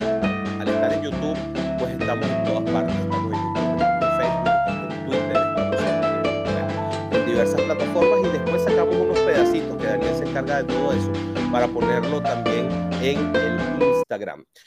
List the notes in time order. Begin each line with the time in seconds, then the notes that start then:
Already playing: C2 C3
0.00 A3 E4
0.22 G2 G3 D#5, kick, snare
0.44 G2, snare
0.66 A3 D4 E4 C5, cross-stick, snare
0.89 kick, snare
1.11 D2 D3 F#3 C4 E4, kick, snare
1.34 snare
1.55 F#3 C4 E4, cross-stick, snare
1.77 kick, snare
1.99 A1 A2 D#5, kick, snare
2.22 A1 F#3 C4 E4, cross-stick, snare
2.44 D5, snare
2.66 F3 B3 E4, kick, snare
2.88 G1 G2, kick, cross-stick, snare
3.10 B5, snare
3.33 A5, snare
3.55 F3 B3 E4, kick, cross-stick, snare
3.77 D2 D3 F5, kick, snare
4.00 D2 E5, snare
4.22 C#2 F3 A#3 D#4 D#5 A#5, cross-stick, snare
4.44 F5, kick, snare
4.66 G1 G2 E3 A3 D4 E5, kick, snare
4.89 G4, snare
5.11 E3 A3 D4 C5, cross-stick, snare
5.33 E5, kick, snare
5.55 G2 D5, kick, snare
5.72 C5
5.78 G2 E3 A3 D4, cross-stick, snare
5.87 D5
6.01 E5, snare
6.23 D5, kick, snare
6.44 G1 G2 E3 A3 D4 C5 E5, kick, cross-stick, snare
6.62 G5
6.68 E4, snare
6.77 A5
6.90 G4, snare
7.11 E3 A3 D4 C5, kick, cross-stick, snare
7.34 G2 B4, kick, snare
7.56 G2 C5 D5, snare
7.79 E3 A3 D4 D5, cross-stick, snare
8.01 B4, kick, snare
8.22 F1 F3 A3 D4 G4 C5, kick, snare
8.45 B4, snare
8.67 A3 D4 G4 A4, cross-stick, snare
8.90 G4, kick, snare
9.12 C2 C3 A4, kick, snare
9.34 C2 A3 D4 F4 G4, cross-stick, snare
9.57 snare
9.79 E3 B3 D4, kick, snare
10.01 C2 C3, kick, cross-stick, snare
10.24 snare
10.46 snare
10.68 E3 B3 D4, kick, cross-stick, snare
10.90 G2, kick, snare
11.13 G2, snare
11.35 C2 E3 B3 D4, cross-stick, snare
11.58 B1, kick, snare
11.80 A#1 A#2 F3 A3 D4 A#4, kick, snare
12.03 D5, snare
12.24 F5, cross-stick, snare
12.46 F3 A3 D4 D5, kick, snare
12.69 F2, kick, snare
12.91 cross-stick, snare
13.14 F2 F3 A3 D4, snare
13.34 C5 E5, kick, snare
13.58 C2 C3 E3 B3 D4, kick, cross-stick, snare
13.80 B4, snare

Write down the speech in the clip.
bueno, al estar en YouTube, pues estamos en todas partes. Estamos en YouTube, estamos en Facebook, estamos en Twitter, estamos en, en, en diversas plataformas y después sacamos unos pedacitos que Daniel se encarga de todo eso para ponerlo también en el Instagram.